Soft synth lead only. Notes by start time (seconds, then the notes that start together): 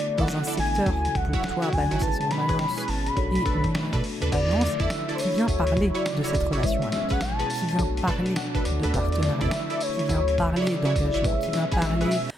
Already playing: D5
0.20 F#5
0.59 G#5
0.88 G#5
1.16 F#5
1.73 G#5
2.02 A5
2.31 B5
2.88 A5
3.07 B5
4.34 D5
4.81 E5
5.15 C5
5.20 C#5
5.97 D5
6.65 E5
7.12 F#5
7.22 A5
8.96 D5
9.44 E5
9.82 C#5
10.59 D5
11.26 E5
11.73 G#5
11.84 E5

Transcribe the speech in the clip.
dans un secteur pour toi, balance ascendant balance et lunaire balance, qui vient parler de cette relation à l'autre, qui vient parler de partenariat, qui vient parler d'engagement, qui vient parler